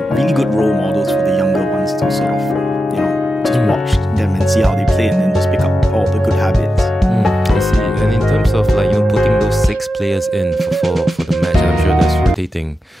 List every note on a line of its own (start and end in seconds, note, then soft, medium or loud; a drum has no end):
0.00 0.13 A#2 soft
0.00 0.13 F3 soft
0.00 0.14 C#4 medium
0.00 0.14 A#4 medium
0.00 0.14 C5 medium
0.00 0.11 C#5 medium
0.11 0.79 C#3 soft
0.11 0.79 G#3 soft
0.11 0.54 D#4 medium
0.11 0.54 F4 medium
0.11 0.54 C#5 medium
0.11 0.37 C#5 medium
0.35 0.61 C5 medium
0.58 1.01 D#4 medium
0.58 1.02 F4 medium
0.58 1.02 C#5 medium
0.58 0.85 D#5 medium
0.84 1.07 C#5 medium
1.07 1.50 D#4 medium
1.07 1.50 F4 medium
1.07 1.57 C#5 medium
1.07 1.50 D#5 medium
1.54 1.97 D#4 medium
1.54 1.97 F4 medium
1.54 1.97 G#4 medium
1.54 2.03 D#5 medium
2.02 2.69 C#3 medium
2.02 2.69 G#3 soft
2.02 2.45 D#4 medium
2.02 2.45 F4 medium
2.02 2.45 C#5 medium
2.02 2.70 F5 loud
2.49 2.92 D#4 medium
2.49 2.92 F4 soft
2.49 2.56 G4 medium
2.55 2.95 G#4 medium
2.97 3.40 D#4 medium
2.97 3.40 F4 medium
2.97 3.40 D#5 medium
3.44 3.69 D#4 medium
3.44 3.69 F4 medium
3.44 3.67 C#5 medium
3.69 4.36 C#3 medium
3.69 4.33 F#4 medium
3.69 4.33 A4 medium
3.69 4.33 C#5 medium
3.93 4.12 F#2 medium
3.93 kick medium
3.93 closed hi-hat medium
4.16 4.36 F#2 medium
4.16 closed hi-hat soft
4.39 4.59 F#2 medium
4.39 4.83 F#4 medium
4.39 4.83 A4 soft
4.39 4.83 C#5 medium
4.39 4.68 C#5 medium
4.39 closed hi-hat medium
4.64 4.84 G#2 medium
4.64 4.92 F5 medium
4.64 kick medium
4.64 closed hi-hat medium
4.88 5.07 F#2 medium
4.88 5.31 F#4 medium
4.88 5.31 A4 soft
4.88 5.31 C#5 medium
4.88 5.84 D#5 medium
4.88 kick medium
4.88 closed hi-hat medium
5.11 5.31 F#3 medium
5.11 closed hi-hat medium
5.35 5.55 F#2 medium
5.35 5.78 F#4 medium
5.35 5.78 A4 medium
5.35 5.78 C#5 medium
5.35 closed hi-hat medium
5.58 5.78 F#2 medium
5.58 6.27 C#3 medium
5.58 closed hi-hat medium
5.82 6.03 F#2 medium
5.82 6.26 F#4 medium
5.82 6.26 A4 medium
5.82 6.26 C#5 medium
5.82 6.75 C#5 medium
5.82 kick medium
5.82 closed hi-hat medium
6.06 6.26 F#2 medium
6.06 closed hi-hat medium
6.31 6.50 F#2 medium
6.31 6.73 F#4 medium
6.31 6.74 A4 soft
6.31 6.74 C#5 medium
6.31 closed hi-hat medium
6.54 6.78 G#2 medium
6.54 6.77 D#5 medium
6.54 kick medium
6.54 closed hi-hat medium
6.78 6.98 F#2 medium
6.78 7.21 F#4 medium
6.78 7.21 A4 medium
6.78 7.21 C#5 medium
6.78 7.00 F5 medium
6.78 kick medium
6.78 closed hi-hat medium
7.02 7.21 F#3 medium
7.02 7.24 F#5 medium
7.02 kick medium
7.02 closed hi-hat medium
7.25 7.45 F#2 medium
7.25 7.48 F#4 medium
7.25 7.49 A4 medium
7.25 7.49 D#5 medium
7.25 7.70 G#5 medium
7.25 closed hi-hat medium
7.49 7.88 G#1 medium
7.49 8.17 G#2 medium
7.49 8.17 D#3 medium
7.49 8.14 F#4 medium
7.49 8.14 G#4 medium
7.49 7.56 B4 medium
7.49 kick medium
7.49 closed hi-hat soft
7.55 8.17 C5 medium
7.73 7.86 D#5 loud
7.73 kick medium
7.73 closed hi-hat medium
7.97 8.17 G#1 medium
7.97 8.21 C5 medium
7.97 closed hi-hat medium
8.20 8.41 G#1 medium
8.20 8.63 F#4 medium
8.20 8.64 G#4 medium
8.20 8.64 A#4 medium
8.20 8.44 D#5 loud
8.20 closed hi-hat medium
8.45 8.65 G#1 medium
8.45 10.73 C5 medium
8.45 kick medium
8.45 closed hi-hat medium
8.68 8.88 G#1 medium
8.68 9.11 F#4 medium
8.68 9.11 G#4 medium
8.68 9.11 C5 medium
8.68 kick medium
8.68 closed hi-hat medium
8.92 9.12 G#2 medium
8.92 closed hi-hat medium
9.16 9.36 G#1 medium
9.16 9.59 F#4 medium
9.16 9.59 G#4 medium
9.16 9.59 C5 medium
9.16 closed hi-hat medium
9.41 9.60 G#1 medium
9.41 closed hi-hat medium
9.64 kick medium
9.64 crash medium
10.59 snare soft
10.71 10.83 C#5 medium
10.71 snare soft
10.82 10.91 C5 medium
10.82 snare medium
10.90 11.00 A#4 medium
10.95 11.07 C5 medium
10.95 snare medium
11.07 snare medium
11.19 snare medium
11.30 11.56 C5 medium
11.30 snare medium
11.42 snare medium
11.54 11.74 D#2 medium
11.54 12.22 A#2 medium
11.54 11.78 D#3 medium
11.54 11.78 F#3 medium
11.54 11.79 D#4 medium
11.54 11.97 F4 medium
11.54 11.78 F4 medium
11.54 11.97 F#4 medium
11.54 11.77 A#4 medium
11.54 11.91 D#5 loud
11.54 11.97 D#5 medium
11.54 kick loud
11.54 crash medium
11.77 11.98 D#2 medium
11.77 12.02 D#4 soft
11.77 12.03 F4 medium
11.77 12.02 A#4 medium
11.77 closed hi-hat medium
11.90 12.27 F#5 loud
12.01 12.21 D#2 medium
12.01 12.26 F#3 medium
12.01 12.26 D#4 medium
12.01 12.24 F4 medium
12.01 12.26 F4 medium
12.01 12.24 F#4 medium
12.01 12.24 A#4 medium
12.01 12.24 D#5 medium
12.01 snare loud
12.01 closed hi-hat medium
12.25 12.34 F2 medium
12.25 12.34 D#4 soft
12.25 12.34 F4 medium
12.25 12.34 F#4 soft
12.25 12.34 A#4 medium
12.25 12.34 F5 loud
12.25 kick medium
12.25 closed hi-hat medium